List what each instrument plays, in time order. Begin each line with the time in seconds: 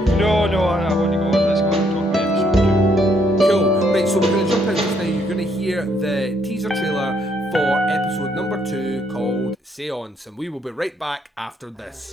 Already playing: harp B3, nylon-string guitar B4
0.06 fingered electric bass E2, tine electric piano E2 E3 G3 E4 B4 D5, harmonium D3 G3 E4, kick, closed hi-hat
0.88 tine electric piano G3 E4 B4 D5, closed hi-hat
1.33 nylon-string guitar D5
1.71 tine electric piano G3 E4 B4 D5, cross-stick, closed hi-hat
2.11 harp D4, nylon-string guitar E5
2.37 harp F#4
2.52 tine electric piano G1 G2 G3 E4 A4 B4, fingered electric bass G2, harmonium B2 A3, kick, closed hi-hat
2.57 nylon-string guitar E5
2.63 harp G4
2.97 nylon-string guitar D5
3.37 tine electric piano G3 E4 A4 D5, nylon-string guitar D5, closed hi-hat
3.81 nylon-string guitar C5
4.19 tine electric piano G3 E4 A4 B4, nylon-string guitar B4, snare
4.49 snare
4.77 snare
5.04 tine electric piano C2 C3 G3 D#4 A4 C5
5.86 tine electric piano G3 D#4 A4 C5
6.68 tine electric piano G3 D#4 A4 C5, pedal steel guitar G5
7.54 tine electric piano C2 C3 G3 D#4 A4 C5, pedal steel guitar F#5
8.35 tine electric piano G3 D#4 A4 C5
9.18 tine electric piano G3 D#4 A4 C5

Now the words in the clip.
No, no, I, I want to go on. Let's go on and talk about episode two. Cool. Right, so we're going to jump out just now. You're going to hear the teaser trailer for episode number two called Seance, and we will be right back after this.